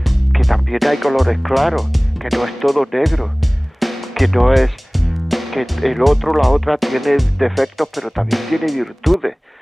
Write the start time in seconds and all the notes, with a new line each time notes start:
0.06 C2, kick, closed hi-hat
0.43 kick, closed hi-hat
0.82 snare, closed hi-hat
1.03 closed hi-hat
1.19 E2, closed hi-hat
1.57 D2, closed hi-hat
1.78 closed hi-hat
1.94 kick, closed hi-hat
2.16 C#2
2.31 snare, closed hi-hat
2.68 closed hi-hat
3.06 D2, kick, closed hi-hat
3.43 kick, closed hi-hat
3.82 snare, closed hi-hat
4.03 closed hi-hat
4.19 F#2, closed hi-hat
4.40 kick
4.56 kick, closed hi-hat
4.78 closed hi-hat
4.94 E2, kick, closed hi-hat
5.31 snare, closed hi-hat
5.69 D#2, snare, closed hi-hat
6.06 D2, kick, closed hi-hat
6.43 kick, closed hi-hat
6.82 snare, closed hi-hat
7.03 closed hi-hat
7.19 F#2, kick, closed hi-hat
7.57 closed hi-hat
7.78 closed hi-hat
7.94 closed hi-hat
8.16 A2
8.31 snare, closed hi-hat
8.68 closed hi-hat
9.06 E2, kick, closed hi-hat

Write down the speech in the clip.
que también hay colores claros, que no es todo negro, que no es que el otro, la otra tiene defectos, pero también tiene virtudes.